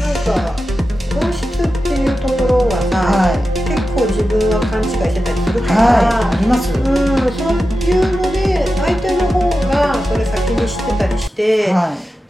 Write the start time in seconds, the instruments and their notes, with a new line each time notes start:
Already playing: synth drone F3 F4, ambient pad F4
0.05 synth arpeggio sound F3, closed hi-hat
0.10 ambient pad C5
0.15 sub bass F1, synth arpeggio sound F4, cross-stick, open hi-hat, ride
0.26 sub bass F1, synth arpeggio sound F3, closed hi-hat
0.36 synth arpeggio sound F3, kick, snare, closed hi-hat, ride
0.47 sub bass F1, cross-stick, closed hi-hat
0.58 synth arpeggio sound C4, open hi-hat, ride
0.68 sub bass F1, synth arpeggio sound G3, closed hi-hat
0.79 synth arpeggio sound F3, kick, cross-stick, closed hi-hat, ride
0.90 synth arpeggio sound G#3, closed hi-hat
0.98 sub bass F1, ambient pad G5, open hi-hat, ride
1.11 sub bass F1, synth arpeggio sound F3, cross-stick, closed hi-hat
1.21 synth arpeggio sound F3, kick, snare, closed hi-hat, ride
1.32 sub bass F1, synth arpeggio sound F4, closed hi-hat
1.43 synth arpeggio sound C4, cross-stick, open hi-hat, ride
1.53 sub bass F1, closed hi-hat
1.64 synth arpeggio sound F3, kick, closed hi-hat, ride
1.75 synth arpeggio sound F3, cross-stick, closed hi-hat
1.85 sub bass F1, synth arpeggio sound F4, open hi-hat, ride
1.96 sub bass F1, synth arpeggio sound F3, closed hi-hat
2.07 synth arpeggio sound F3, kick, cross-stick, snare, closed hi-hat, ride
2.17 sub bass F1, closed hi-hat
2.28 synth arpeggio sound C4, open hi-hat, ride
2.39 sub bass F1, synth arpeggio sound G3, cross-stick, closed hi-hat
2.49 synth arpeggio sound F3, kick, closed hi-hat, ride
2.60 synth arpeggio sound G#3, closed hi-hat
2.70 sub bass F1, cross-stick, open hi-hat, ride
2.81 sub bass F1, synth arpeggio sound F3, closed hi-hat
2.92 synth arpeggio sound F3, kick, snare, closed hi-hat, ride
3.02 sub bass F1, synth arpeggio sound F4, cross-stick, closed hi-hat
3.13 synth arpeggio sound C4, open hi-hat, ride
3.24 sub bass F1, closed hi-hat
3.34 synth arpeggio sound F3, kick, cross-stick, closed hi-hat, ride
3.45 synth arpeggio sound F3, closed hi-hat
3.56 sub bass F1, synth arpeggio sound F4, open hi-hat, ride
3.66 sub bass F1, synth arpeggio sound F3, cross-stick, closed hi-hat
3.77 synth arpeggio sound F3, kick, snare, closed hi-hat, ride
3.88 sub bass F1, closed hi-hat
3.98 synth arpeggio sound C4, cross-stick, open hi-hat, ride
4.09 sub bass F1, synth arpeggio sound G3, closed hi-hat
4.19 synth arpeggio sound F3, kick, closed hi-hat, ride
4.30 synth arpeggio sound G#3, cross-stick, closed hi-hat
4.41 sub bass F1, open hi-hat, ride
4.51 sub bass F1, synth arpeggio sound F3, closed hi-hat
4.62 synth arpeggio sound F3, kick, cross-stick, snare, closed hi-hat, ride
4.73 sub bass F1, synth arpeggio sound F4, closed hi-hat
4.83 synth arpeggio sound C4, open hi-hat, ride
4.94 sub bass F1, cross-stick, closed hi-hat
5.04 synth arpeggio sound F3, kick, closed hi-hat, ride
5.15 synth arpeggio sound F3, closed hi-hat
5.26 sub bass F1, synth arpeggio sound F4, cross-stick, open hi-hat, ride
5.36 sub bass F1, synth arpeggio sound F3, closed hi-hat
5.47 synth arpeggio sound F3, kick, snare, closed hi-hat, ride
5.58 sub bass F1, cross-stick, closed hi-hat
5.68 synth arpeggio sound C4, open hi-hat, ride
5.79 sub bass F1, synth arpeggio sound G3, closed hi-hat
5.89 synth arpeggio sound F3, kick, cross-stick, closed hi-hat, ride
6.00 synth arpeggio sound G#3, closed hi-hat
6.11 sub bass F1, open hi-hat, ride
6.21 sub bass F1, synth arpeggio sound F3, cross-stick, closed hi-hat
6.32 synth arpeggio sound F3, kick, snare, closed hi-hat, ride
6.43 sub bass F1, synth arpeggio sound F4, closed hi-hat
6.53 synth arpeggio sound C4, cross-stick, open hi-hat, ride
6.64 sub bass F1, closed hi-hat
6.75 synth arpeggio sound F#3, kick, closed hi-hat, ride
6.85 synth arpeggio sound F#3, closed hi-hat
6.96 sub bass F#1, synth arpeggio sound F#4, ambient pad G#5, cross-stick, open hi-hat, ride
7.01 ambient pad C#5
7.07 sub bass F#1, synth arpeggio sound F#3, closed hi-hat
7.17 synth arpeggio sound F#3, kick, snare, closed hi-hat, ride
7.28 sub bass F#1, cross-stick, closed hi-hat
7.38 synth arpeggio sound C#4, open hi-hat, ride
7.49 sub bass F#1, synth arpeggio sound G#3, closed hi-hat
7.60 synth arpeggio sound F#3, kick, cross-stick, closed hi-hat, ride
7.70 synth arpeggio sound A3, closed hi-hat
7.81 sub bass F#1, open hi-hat, ride
7.92 sub bass F#1, synth arpeggio sound F#3, cross-stick, closed hi-hat
8.02 synth arpeggio sound F#3, kick, snare, closed hi-hat, ride
8.13 sub bass F#1, synth arpeggio sound F#4, closed hi-hat
8.24 synth arpeggio sound C#4, cross-stick, open hi-hat, ride
8.34 sub bass F#1, closed hi-hat
8.45 synth arpeggio sound F#3, kick, closed hi-hat, ride
8.56 synth arpeggio sound F#3, cross-stick, closed hi-hat
8.66 sub bass F#1, synth arpeggio sound F#4, open hi-hat, ride
8.77 sub bass F#1, synth arpeggio sound F#3, closed hi-hat
8.87 synth arpeggio sound F#3, kick, cross-stick, snare, closed hi-hat, ride
8.98 sub bass F#1, closed hi-hat
9.09 synth arpeggio sound C#4, open hi-hat, ride
9.20 sub bass F#1, synth arpeggio sound G#3, cross-stick, closed hi-hat
9.30 synth arpeggio sound F#3, kick, closed hi-hat, ride
9.41 synth arpeggio sound A3, closed hi-hat
9.51 sub bass F#1, cross-stick, open hi-hat, ride
9.62 sub bass F#1, synth arpeggio sound F#3, closed hi-hat
9.73 synth arpeggio sound F#3, kick, snare, closed hi-hat, ride
9.83 sub bass F#1, synth arpeggio sound F#4, cross-stick, closed hi-hat
9.94 synth arpeggio sound C#4, open hi-hat, ride
10.05 sub bass F#1, closed hi-hat
10.15 synth arpeggio sound F#3, kick, cross-stick, closed hi-hat, ride
10.26 synth arpeggio sound F#3, closed hi-hat
10.36 sub bass F#1, synth arpeggio sound F#4, open hi-hat, ride
10.47 sub bass F#1, synth arpeggio sound F#3, cross-stick, closed hi-hat
10.58 synth arpeggio sound F#3, kick, snare, closed hi-hat, ride
10.69 sub bass F#1, closed hi-hat
10.79 synth arpeggio sound C#4, cross-stick, open hi-hat, ride
10.90 sub bass F#1, synth arpeggio sound G#3, closed hi-hat
11.00 synth arpeggio sound F#3, kick, closed hi-hat, ride
11.11 synth arpeggio sound A3, cross-stick, closed hi-hat
11.22 sub bass F#1, open hi-hat, ride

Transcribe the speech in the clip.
なんか本質っていうところはさ、はい。結構自分は勘違いしてたりするから、はいあります、うん、そういうので相手の方がそれ先に知ってたりして、はい。